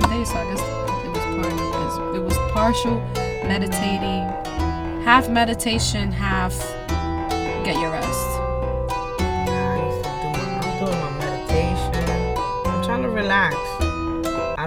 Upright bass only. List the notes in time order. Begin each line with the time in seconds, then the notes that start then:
0.00 A1
0.57 A1
1.16 E2
2.31 B1
2.87 B1
3.45 F#2
4.58 E2
5.16 E2
5.75 B1
6.91 E2
8.04 B1
9.19 F#2
10.34 C3
11.50 B1
12.65 F#2
13.80 E2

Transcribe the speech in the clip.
day, so I guess it, was part of. It was partial meditating, half meditation, half get your rest. Nah, I used to do my. I'm doing my meditation. I'm trying to relax. I